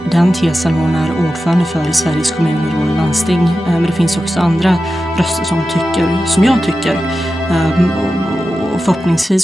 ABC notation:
X:1
M:4/4
L:1/8
Q:1/4=52
K:Em
V:1 name="Vibraphone"
d6 z2 | a2 g6 |]
V:2 name="Synth texture"
[Gfb]8 | [Gec']8 |]
V:3 name="Violin section"
f8 | e8 |]
V:4 name="Viola section"
[GB]8 | [Ge]8 |]
V:5 name="Cello section"
B,4 A,2 G,2 | E3 D C3 B, |]
V:6 name="Double bass section" clef=bass
E,,8 | E,,8 |]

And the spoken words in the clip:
den tesen. Hon är ordförande för Sveriges kommuner och landsting. Ehm, men det finns också andra röster som tycker som jag tycker. Ehm, och förhoppningsvis